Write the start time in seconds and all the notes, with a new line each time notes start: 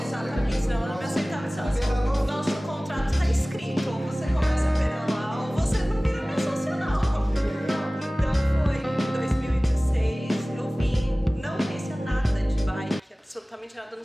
Already playing: A#2 D#3 G3 C4
0.37 G1
0.50 F1 G#2 D#3 F3 C4, closed hi-hat
1.00 G#2 D#3 F3 C4
1.16 snare, closed hi-hat
1.67 G1
1.80 G#1 G#2 D#3 G3 C4, closed hi-hat
2.11 G#2 D#3 G3 C4, closed hi-hat
2.47 snare, closed hi-hat
2.97 D#1
3.10 C#2 G#2 C#3 F3 C4, closed hi-hat
3.61 G#2 C#3 F3 C4
3.77 snare, closed hi-hat
4.28 B1
4.40 C2 A#2 D#3 G3 C4 D#4, kick, closed hi-hat
4.73 A#2 D#3 G3 C4, closed hi-hat
5.08 snare, closed hi-hat
5.58 G1, kick
5.71 F1 G#2 D#3 F3 C4, kick, closed hi-hat
6.04 C4, kick
6.21 G#2 D#3 F3 C4
6.38 snare, closed hi-hat
6.88 G1
7.02 G#1 G#2 D#3 G3 C4, kick, closed hi-hat
7.32 G#2 D#3 G3 C#4 C5, closed hi-hat
7.68 C4, snare, closed hi-hat
8.01 D#4, closed hi-hat
8.19 D#1, kick
8.32 C#2 G#2 C#3 F3 C#4 C5, kick, closed hi-hat
8.66 kick
8.82 G#2 C#3 F3 C4
8.99 snare, closed hi-hat
9.31 kick
9.49 B1
9.62 C2 A#2 D#3 G3 C4, kick, closed hi-hat
9.94 A#2 D#3 G3 C4
10.30 snare, closed hi-hat
10.80 G1, kick
10.93 F1 G#2 D#3 F3 C4, kick, closed hi-hat
11.27 kick
11.43 G#2 D#3 F3 C4
11.59 snare, closed hi-hat
12.10 G1
12.24 G#1 G#2 D#3 G3 C4, kick, closed hi-hat
12.54 G#2 D#3 G3 C4, closed hi-hat
12.91 snare, closed hi-hat